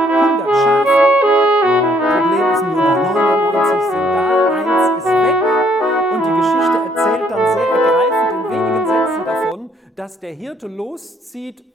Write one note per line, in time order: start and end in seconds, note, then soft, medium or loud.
0.08 0.29 C4 medium
0.08 0.36 E4 medium
0.08 0.29 E4 soft
0.13 0.30 G4 medium
0.46 0.78 C#3 medium
0.46 0.82 G#4 loud
0.84 1.05 C#4 medium
0.84 1.05 E4 medium
0.84 1.24 C#5 loud
0.89 1.06 G#4 medium
1.23 1.43 C#4 medium
1.23 1.44 E4 soft
1.23 1.64 G#4 loud
1.27 1.44 G#4 medium
1.63 1.92 B2 medium
1.63 1.81 F#4 loud
1.82 2.00 E4 medium
1.99 2.19 B3 medium
1.99 2.21 D#4 medium
2.03 2.20 E4 soft
2.03 2.20 G#4 medium
2.19 2.39 E4 medium
2.37 2.57 B3 medium
2.37 2.58 D#4 medium
2.37 2.57 F#4 loud
2.37 2.59 F#4 medium
2.58 2.76 F#4 medium
2.75 3.06 C#3 medium
2.75 2.94 E4 medium
2.95 3.13 F#4 medium
3.14 3.34 G#3 medium
3.14 3.34 C#4 soft
3.14 3.34 E4 medium
3.14 3.50 G#4 medium
3.52 3.71 G#3 medium
3.52 3.72 C#4 soft
3.52 3.72 E4 medium
3.52 3.91 G#4 medium
3.89 4.21 F#2 medium
3.89 4.49 F#4 medium
4.29 4.48 A#3 medium
4.29 4.48 C#4 medium
4.29 4.48 F#4 medium
4.48 4.64 D#4 medium
4.65 4.86 A#3 soft
4.65 4.86 C#4 soft
4.65 4.93 E4 medium
4.65 4.86 F#4 medium
5.03 5.33 B2 medium
5.03 5.44 F#4 loud
5.41 5.61 B3 medium
5.41 5.61 D#4 medium
5.41 5.62 F#4 medium
5.41 5.83 A4 medium
5.80 5.99 B3 medium
5.80 5.99 D#4 soft
5.80 6.00 F#4 medium
5.80 6.21 F#4 medium
6.19 6.48 E3 medium
6.19 6.96 E4 medium
6.56 6.76 B3 medium
6.56 6.76 E4 soft
6.56 6.77 G#4 medium
6.95 7.14 B3 medium
6.95 7.15 E4 medium
6.95 7.15 G#4 medium
7.19 7.26 G#4 medium
7.32 7.62 A2 medium
7.32 7.54 A4 medium
7.56 7.74 C5 medium
7.69 7.89 C4 medium
7.69 7.90 E4 soft
7.69 7.90 A4 medium
7.69 8.10 B4 loud
8.09 8.28 C4 soft
8.09 8.29 E4 soft
8.09 8.33 A4 medium
8.09 8.29 A4 soft
8.31 8.42 E4 medium
8.43 8.50 G#4 medium
8.49 8.78 A2 medium
8.49 8.86 F#4 medium
8.85 9.05 C4 medium
8.85 9.04 E4 medium
8.85 9.06 E4 medium
8.89 9.06 A4 medium
9.05 9.21 D#4 medium
9.19 9.21 F#4 medium
9.25 9.43 C4 soft
9.25 9.44 E4 soft
9.25 9.44 A4 medium
9.41 9.50 A4 medium